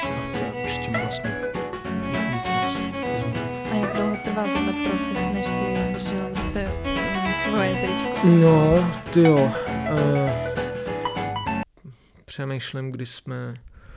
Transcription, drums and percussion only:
0.04 brush sweep, kick, snare
0.34 kick, snare, hi-hat pedal
0.64 brush sweep, kick, snare
0.94 kick, snare, hi-hat pedal
1.24 brush sweep, kick, snare
1.54 kick, snare, hi-hat pedal
1.73 snare
1.84 brush sweep, kick, snare
2.15 kick, snare, hi-hat pedal
2.45 brush sweep, kick, snare
2.75 kick, snare, hi-hat pedal
2.93 snare
3.05 brush sweep, kick, snare
3.35 kick, snare, hi-hat pedal
3.53 snare
3.65 brush sweep, kick, snare
3.95 kick, snare, hi-hat pedal
4.13 snare
4.25 brush sweep, kick, snare
4.55 kick, snare, hi-hat pedal
4.74 snare
4.85 brush sweep, kick, snare
5.15 kick, snare, hi-hat pedal
5.45 brush sweep, kick, snare
5.75 kick, snare, hi-hat pedal
5.94 snare
6.05 brush sweep, kick, snare
6.35 kick, snare, hi-hat pedal
6.54 snare
6.65 brush sweep, kick, snare
6.96 kick, snare, hi-hat pedal
7.14 snare
7.26 brush sweep, kick, snare
7.36 snare
7.46 snare
7.56 kick, snare, hi-hat pedal
7.74 snare
7.86 brush sweep, kick, snare
8.16 kick, snare, hi-hat pedal
8.34 snare
8.46 brush sweep, kick, snare
8.76 kick, snare, hi-hat pedal
8.94 snare
9.06 brush sweep, kick, snare
9.36 kick, snare, hi-hat pedal
9.55 snare
9.66 brush sweep, kick, snare
9.96 kick, snare, hi-hat pedal
10.15 snare
10.27 brush sweep, kick, snare
10.56 kick, snare, hi-hat pedal
10.75 snare
10.86 brush sweep, kick, snare
11.16 kick, snare, hi-hat pedal
11.46 brush sweep, kick, snare

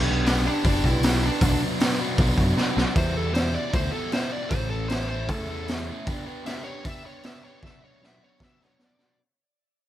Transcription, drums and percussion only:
0.26 snare, open hi-hat
0.65 kick, open hi-hat
0.84 kick
1.03 snare, open hi-hat
1.41 kick, open hi-hat
1.80 snare, open hi-hat
1.91 snare
2.18 kick, open hi-hat
2.38 kick
2.58 snare
2.78 snare
2.96 kick, open hi-hat
3.35 snare, open hi-hat
3.73 kick, open hi-hat
4.12 snare, open hi-hat
4.51 kick, open hi-hat
4.89 snare, open hi-hat
5.29 kick, open hi-hat
5.68 snare, open hi-hat
6.07 kick, open hi-hat
6.46 snare, open hi-hat
6.85 kick, open hi-hat
7.23 snare, open hi-hat
7.63 kick, snare
8.03 snare
8.40 kick, snare
8.61 snare
8.79 snare
8.99 snare

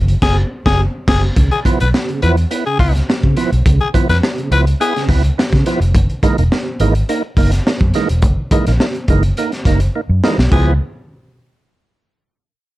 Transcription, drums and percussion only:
0.08 closed hi-hat
0.22 kick, snare, crash
0.66 kick, snare
1.08 kick, snare, crash
1.36 kick, closed hi-hat
1.51 closed hi-hat
1.65 kick, closed hi-hat
1.80 closed hi-hat
1.94 snare
2.08 closed hi-hat
2.22 closed hi-hat
2.37 closed hi-hat
2.51 closed hi-hat
2.79 kick, open hi-hat
2.95 snare, closed hi-hat
3.10 snare
3.23 kick
3.37 snare, closed hi-hat
3.52 closed hi-hat
3.66 kick, closed hi-hat
3.94 kick, closed hi-hat
4.09 snare, closed hi-hat
4.23 snare
4.38 closed hi-hat
4.52 closed hi-hat
4.67 closed hi-hat
4.81 closed hi-hat
4.96 snare, closed hi-hat
5.09 kick, snare, open hi-hat
5.24 closed hi-hat
5.39 snare
5.52 kick, snare, closed hi-hat
5.66 snare, closed hi-hat
5.82 closed hi-hat
5.95 kick, closed hi-hat
6.09 closed hi-hat
6.23 kick, closed hi-hat
6.38 closed hi-hat
6.52 snare
6.80 closed hi-hat
6.95 closed hi-hat
7.09 closed hi-hat
7.37 kick, open hi-hat
7.52 snare, closed hi-hat
7.67 snare
7.79 kick, closed hi-hat
7.94 snare, closed hi-hat
8.09 closed hi-hat
8.22 kick, closed hi-hat
8.51 kick, closed hi-hat
8.66 snare, closed hi-hat
8.80 snare
8.95 closed hi-hat
9.08 kick, closed hi-hat
9.23 closed hi-hat
9.37 closed hi-hat
9.52 snare, closed hi-hat
9.65 kick, snare, closed hi-hat
9.80 closed hi-hat
10.24 snare
10.39 snare
10.52 kick, crash

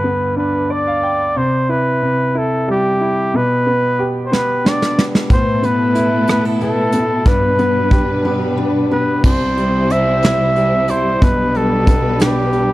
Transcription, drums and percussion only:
4.33 snare
4.66 snare
4.82 snare
4.99 snare
5.15 snare
5.30 kick, closed hi-hat
5.63 closed hi-hat
5.95 closed hi-hat
6.27 cross-stick, closed hi-hat
6.61 closed hi-hat
6.92 closed hi-hat
7.26 kick, closed hi-hat
7.59 closed hi-hat
7.91 kick, closed hi-hat
9.24 kick, crash
9.57 closed hi-hat
9.90 closed hi-hat
10.23 snare, closed hi-hat
10.56 closed hi-hat
10.88 closed hi-hat
11.22 kick, closed hi-hat
11.55 closed hi-hat
11.87 kick, closed hi-hat
12.20 snare, closed hi-hat
12.53 closed hi-hat

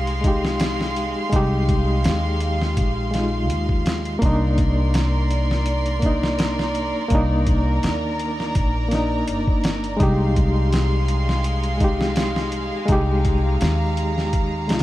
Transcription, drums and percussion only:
0.07 closed hi-hat
0.24 kick, closed hi-hat
0.45 snare
0.60 snare, closed hi-hat
0.81 snare
0.96 closed hi-hat
1.32 kick, closed hi-hat
1.69 kick, closed hi-hat
2.04 snare, closed hi-hat
2.40 closed hi-hat
2.62 snare
2.77 kick, closed hi-hat
3.14 snare, closed hi-hat
3.50 closed hi-hat
3.69 kick
3.86 snare, closed hi-hat
4.05 closed hi-hat
4.22 kick, closed hi-hat
4.58 kick, closed hi-hat
4.94 snare, closed hi-hat
5.31 closed hi-hat
5.51 snare
5.66 closed hi-hat
5.86 closed hi-hat
6.02 kick, closed hi-hat
6.23 snare
6.39 snare, closed hi-hat
6.59 snare
6.75 closed hi-hat
7.10 kick, closed hi-hat
7.47 kick, closed hi-hat
7.83 snare, closed hi-hat
8.19 closed hi-hat
8.40 snare
8.55 kick, closed hi-hat
8.91 snare, closed hi-hat
9.28 closed hi-hat
9.47 kick
9.64 snare, closed hi-hat
9.84 closed hi-hat
10.00 kick, closed hi-hat
10.36 kick, closed hi-hat
10.72 snare, closed hi-hat
11.08 closed hi-hat
11.29 snare
11.44 closed hi-hat
11.64 closed hi-hat
11.80 kick, closed hi-hat
12.01 snare
12.16 snare, closed hi-hat
12.36 snare
12.52 closed hi-hat
12.88 kick, closed hi-hat
13.25 kick, closed hi-hat
13.61 snare, closed hi-hat
13.97 closed hi-hat
14.18 snare
14.33 kick, closed hi-hat
14.69 snare, closed hi-hat
14.79 closed hi-hat

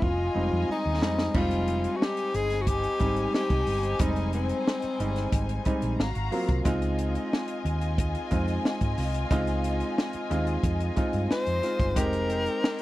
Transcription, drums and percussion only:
0.02 kick
1.02 snare
1.19 snare
1.34 kick, crash
1.51 closed hi-hat
1.68 closed hi-hat
1.84 closed hi-hat
2.02 snare
2.17 closed hi-hat
2.34 closed hi-hat
2.50 snare, closed hi-hat
2.67 kick, closed hi-hat
2.84 closed hi-hat
3.00 kick, closed hi-hat
3.17 closed hi-hat
3.34 snare
3.50 kick, closed hi-hat
3.67 open hi-hat
3.83 closed hi-hat
3.99 kick, closed hi-hat
4.16 closed hi-hat
4.33 closed hi-hat
4.49 closed hi-hat
4.68 snare
4.82 closed hi-hat
5.00 closed hi-hat
5.16 snare, closed hi-hat
5.32 kick, closed hi-hat
5.49 closed hi-hat
5.65 kick, closed hi-hat
5.82 closed hi-hat
6.00 snare
6.15 closed hi-hat
6.32 open hi-hat
6.49 kick, closed hi-hat
6.65 kick, closed hi-hat
6.82 closed hi-hat
6.99 closed hi-hat
7.15 closed hi-hat
7.33 snare
7.48 closed hi-hat
7.66 closed hi-hat
7.81 closed hi-hat
7.98 kick, closed hi-hat
8.15 closed hi-hat
8.31 kick, closed hi-hat
8.48 closed hi-hat
8.65 snare
8.81 kick, closed hi-hat
8.98 snare, open hi-hat
9.14 closed hi-hat
9.31 kick, closed hi-hat
9.47 closed hi-hat
9.64 closed hi-hat
9.80 closed hi-hat
9.98 snare
10.13 closed hi-hat
10.31 closed hi-hat
10.47 closed hi-hat
10.63 kick, closed hi-hat
10.80 closed hi-hat
10.97 kick, closed hi-hat
11.13 closed hi-hat
11.31 snare
11.46 closed hi-hat
11.63 snare, closed hi-hat
11.80 kick, closed hi-hat
11.96 kick, closed hi-hat
12.13 closed hi-hat
12.30 closed hi-hat
12.46 closed hi-hat
12.64 snare
12.79 closed hi-hat

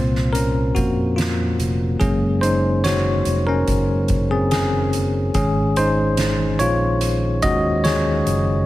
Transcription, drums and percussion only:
0.15 snare
0.35 closed hi-hat
0.76 kick, closed hi-hat
1.18 snare, closed hi-hat
1.60 closed hi-hat
2.01 kick, closed hi-hat
2.43 closed hi-hat
2.84 snare, closed hi-hat
3.25 closed hi-hat
3.68 kick, closed hi-hat
4.08 kick, closed hi-hat
4.51 snare, closed hi-hat
4.93 closed hi-hat
5.34 kick, closed hi-hat
5.76 closed hi-hat
6.17 snare, closed hi-hat
6.59 closed hi-hat
7.01 closed hi-hat
7.42 kick, closed hi-hat
7.85 snare, closed hi-hat
8.27 closed hi-hat

